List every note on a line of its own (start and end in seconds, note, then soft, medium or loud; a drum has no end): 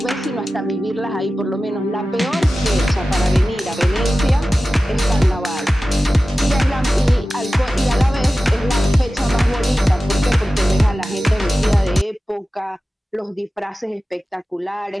0.00 2.39 G3 medium
0.00 2.39 C4 medium
0.00 0.57 D4 medium
0.00 2.42 G4 medium
0.00 0.57 A#4 medium
0.00 0.57 G5 medium
0.00 closed hi-hat medium
0.10 clap loud
0.24 closed hi-hat soft
0.47 closed hi-hat medium
1.50 swell medium
2.19 snare medium
2.33 snare medium
2.43 2.64 G1 loud
2.43 12.02 G3 medium
2.43 12.02 D4 medium
2.43 6.14 A#4 medium
2.43 kick loud
2.43 closed hi-hat medium
2.43 crash loud
2.43 tambourine soft
2.43 downlifter medium
2.56 snare soft
2.56 closed hi-hat soft
2.66 2.88 G1 medium
2.66 closed hi-hat medium
2.66 open hi-hat loud
2.66 tambourine medium
2.79 closed hi-hat soft
2.79 tambourine soft
2.89 3.11 G1 loud
2.89 kick loud
2.89 snare loud
2.89 clap loud
2.89 closed hi-hat medium
2.89 tambourine soft
3.12 3.47 G1 loud
3.12 closed hi-hat medium
3.12 open hi-hat medium
3.12 tambourine loud
3.26 snare soft
3.26 closed hi-hat medium
3.26 tambourine medium
3.36 kick loud
3.36 closed hi-hat medium
3.36 tambourine soft
3.59 finger snap medium
3.59 closed hi-hat medium
3.59 open hi-hat loud
3.59 tambourine medium
3.73 closed hi-hat medium
3.73 tambourine medium
3.82 kick loud
3.82 snare loud
3.82 clap loud
3.82 closed hi-hat medium
3.95 4.17 G1 medium
3.95 snare medium
3.95 closed hi-hat soft
4.05 closed hi-hat medium
4.05 open hi-hat medium
4.05 tambourine loud
4.19 4.50 G1 loud
4.19 closed hi-hat medium
4.19 tambourine medium
4.29 kick loud
4.29 closed hi-hat medium
4.42 closed hi-hat soft
4.52 4.74 G1 medium
4.52 kick medium
4.52 closed hi-hat medium
4.52 open hi-hat loud
4.52 tambourine medium
4.65 closed hi-hat medium
4.65 closed hi-hat soft
4.65 tambourine medium
4.75 4.97 G1 loud
4.75 kick loud
4.75 snare loud
4.75 clap loud
4.75 closed hi-hat medium
4.75 tambourine soft
4.98 5.33 G1 loud
4.98 closed hi-hat medium
4.98 open hi-hat medium
4.98 tambourine medium
5.12 snare medium
5.12 closed hi-hat medium
5.12 tambourine soft
5.22 kick loud
5.22 closed hi-hat medium
5.22 tambourine soft
5.45 finger snap medium
5.45 closed hi-hat medium
5.45 open hi-hat loud
5.45 tambourine medium
5.58 clap soft
5.58 closed hi-hat soft
5.58 tambourine medium
5.68 kick loud
5.68 snare loud
5.68 clap loud
5.68 closed hi-hat loud
5.68 closed hi-hat medium
5.68 tambourine soft
5.82 6.03 G1 loud
5.82 closed hi-hat soft
5.91 closed hi-hat medium
5.91 open hi-hat loud
5.91 tambourine loud
6.05 6.13 G1 loud
6.05 closed hi-hat soft
6.05 tambourine medium
6.15 6.36 G1 loud
6.15 9.86 G4 medium
6.15 kick loud
6.15 closed hi-hat medium
6.15 tambourine soft
6.28 snare soft
6.28 closed hi-hat soft
6.37 6.60 G1 loud
6.37 closed hi-hat medium
6.37 open hi-hat loud
6.37 tambourine loud
6.51 closed hi-hat soft
6.51 tambourine medium
6.61 6.83 G1 loud
6.61 kick loud
6.61 snare loud
6.61 clap loud
6.61 closed hi-hat medium
6.61 tambourine soft
6.84 7.19 G1 medium
6.84 closed hi-hat medium
6.84 open hi-hat medium
6.84 tambourine medium
6.98 snare soft
6.98 closed hi-hat medium
6.98 tambourine medium
7.08 kick loud
7.08 closed hi-hat medium
7.08 tambourine soft
7.30 finger snap medium
7.30 closed hi-hat medium
7.30 open hi-hat loud
7.30 tambourine medium
7.44 closed hi-hat soft
7.44 tambourine medium
7.53 kick loud
7.53 snare loud
7.53 clap loud
7.53 closed hi-hat medium
7.53 tambourine soft
7.68 7.89 G1 medium
7.68 snare medium
7.68 closed hi-hat soft
7.78 closed hi-hat medium
7.78 open hi-hat loud
7.78 tambourine medium
7.91 8.22 G1 loud
7.91 closed hi-hat medium
7.91 tambourine medium
8.01 kick loud
8.01 closed hi-hat medium
8.01 tambourine soft
8.14 closed hi-hat soft
8.24 8.46 G1 medium
8.24 kick medium
8.24 closed hi-hat medium
8.24 open hi-hat loud
8.24 tambourine medium
8.37 closed hi-hat soft
8.37 tambourine soft
8.47 8.69 G1 loud
8.47 kick loud
8.47 snare loud
8.47 clap loud
8.47 closed hi-hat medium
8.71 8.92 G1 loud
8.71 closed hi-hat medium
8.71 open hi-hat loud
8.71 tambourine medium
8.84 snare medium
8.84 closed hi-hat soft
8.84 tambourine medium
8.94 kick loud
8.94 snare loud
8.94 closed hi-hat medium
8.94 tambourine soft
9.17 9.52 G1 loud
9.17 finger snap medium
9.17 snare loud
9.17 closed hi-hat medium
9.17 open hi-hat loud
9.17 tambourine loud
9.30 clap soft
9.30 closed hi-hat soft
9.30 tambourine medium
9.40 kick loud
9.40 snare loud
9.40 clap loud
9.40 closed hi-hat medium
9.40 tambourine soft
9.54 9.75 G1 medium
9.54 closed hi-hat soft
9.63 closed hi-hat medium
9.63 open hi-hat loud
9.63 tambourine medium
9.77 9.85 G1 medium
9.77 closed hi-hat soft
9.77 tambourine medium
9.87 10.09 G1 loud
9.87 12.02 A#4 medium
9.87 kick loud
9.87 closed hi-hat medium
10.00 snare soft
10.00 closed hi-hat soft
10.10 10.32 G1 medium
10.10 closed hi-hat medium
10.10 open hi-hat loud
10.10 tambourine medium
10.24 closed hi-hat soft
10.24 tambourine medium
10.33 10.55 G1 loud
10.33 kick loud
10.33 snare loud
10.33 clap loud
10.33 closed hi-hat medium
10.33 tambourine soft
10.57 10.91 G1 loud
10.57 closed hi-hat medium
10.57 open hi-hat medium
10.57 tambourine medium
10.70 snare soft
10.70 closed hi-hat medium
10.70 tambourine soft
10.79 kick loud
10.79 closed hi-hat medium
10.79 tambourine soft
11.03 finger snap medium
11.03 closed hi-hat medium
11.03 open hi-hat loud
11.03 tambourine medium
11.17 closed hi-hat soft
11.17 tambourine medium
11.26 kick loud
11.26 snare loud
11.26 clap loud
11.26 closed hi-hat medium
11.26 tambourine soft
11.40 11.61 G1 medium
11.40 snare medium
11.40 closed hi-hat soft
11.49 closed hi-hat medium
11.49 open hi-hat medium
11.49 tambourine medium
11.63 11.95 G1 loud
11.63 closed hi-hat soft
11.63 tambourine medium
11.73 kick loud
11.73 closed hi-hat medium
11.86 closed hi-hat soft
11.96 12.02 G1 medium
11.96 kick medium
11.96 closed hi-hat medium
11.96 open hi-hat loud
11.96 tambourine medium